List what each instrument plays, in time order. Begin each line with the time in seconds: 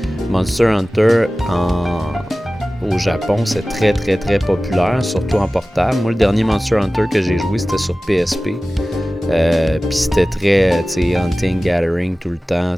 Already playing: string machine C3 G3 F4, grand piano A#3 D#4 F4 G4 C5
0.04 fingered electric bass D2, kick
0.18 fingered electric bass A#1, grand piano A#3 D#4 F4 G4 A#4, snare, closed hi-hat
0.33 fingered electric bass A1
0.48 fingered electric bass G#1, string machine A#3, kick, closed hi-hat
0.79 closed hi-hat
0.93 fingered electric bass G#2
1.09 snare, closed hi-hat
1.23 grand piano A#3 D#4 G4 G#4 C5
1.39 fingered electric bass G#1, grand piano A#5, kick, open hi-hat
1.53 grand piano A#3 D#4 G#4 A#4 C5 G#5
1.69 fingered electric bass A#1, kick, closed hi-hat
1.85 grand piano G5
2.00 fingered electric bass G1, closed hi-hat
2.15 grand piano F5
2.30 grand piano D#5, snare, closed hi-hat
2.45 fingered electric bass F1, grand piano G5
2.60 fingered electric bass B1, grand piano F5, closed hi-hat
2.75 fingered electric bass A#1
2.90 fingered electric bass A1, string machine D#3 A3 C4, grand piano G5, closed hi-hat
3.05 grand piano D4 D#4 G4 A4 A#4 D#5
3.12 grand piano C5
3.21 grand piano F5, closed hi-hat
3.35 fingered electric bass A2, snare
3.50 snare, closed hi-hat
3.65 grand piano D4 D#4 G4 A4 C5 G5
3.80 fingered electric bass A1, grand piano D4 D#4 G4 A4 C5 G5, closed hi-hat
3.95 kick
4.10 grand piano D4 D#4 G4 A4 D5, closed hi-hat
4.25 fingered electric bass C2, grand piano F5
4.41 fingered electric bass A1, grand piano D5, kick, closed hi-hat
4.55 fingered electric bass F1, grand piano D4 D#4 G4 A4 C5
4.71 fingered electric bass G1, grand piano F5, snare
4.86 fingered electric bass A1, grand piano D#5, high tom
5.00 grand piano C4 D#4 G4 A4 D#5, mid tom
5.16 fingered electric bass A#1, floor tom
5.31 fingered electric bass C2, grand piano F5, kick, crash
5.62 closed hi-hat
5.76 fingered electric bass C2
5.91 grand piano C4 D#4 G4 A#4 C5 D#5, snare, closed hi-hat
6.21 fingered electric bass A#1, grand piano F5, kick, open hi-hat
6.43 grand piano A5
6.50 fingered electric bass C2, grand piano G5, kick, closed hi-hat
6.81 fingered electric bass A#1, closed hi-hat
6.95 grand piano A5
7.11 snare, closed hi-hat
7.26 fingered electric bass D2, grand piano D4 D#4 G4 A#4 C5
7.40 fingered electric bass G1, grand piano A#5, snare, closed hi-hat
7.57 fingered electric bass F#1, grand piano D4 D#4 G4 A#4 C5
7.69 fingered electric bass F1, grand piano C6, closed hi-hat
8.02 closed hi-hat
8.17 fingered electric bass F1, snare
8.31 grand piano D4 D#4 G4 A4 C5, snare, closed hi-hat
8.62 fingered electric bass F1, open hi-hat
8.77 grand piano D4 D#4 G4 A4 C5, kick
8.92 fingered electric bass G1, grand piano D4 D#4 G4 A4 C5, closed hi-hat
9.22 fingered electric bass F1, grand piano D4 D#4 G4 A4 C5, closed hi-hat
9.52 snare, closed hi-hat
9.67 fingered electric bass A1, kick
9.82 fingered electric bass C2, grand piano D4 D#4 G4 A4 C5, closed hi-hat
9.97 fingered electric bass B1
10.12 fingered electric bass A#1, string machine C3 G3 D4, grand piano A#5, kick, closed hi-hat
10.42 closed hi-hat
10.57 fingered electric bass A#1
10.71 grand piano D4 F4 G4 A#4 C5 A5, snare, closed hi-hat
11.02 fingered electric bass A1, kick, open hi-hat
11.15 grand piano G5
11.32 fingered electric bass A#1, kick, closed hi-hat
11.62 fingered electric bass A1, closed hi-hat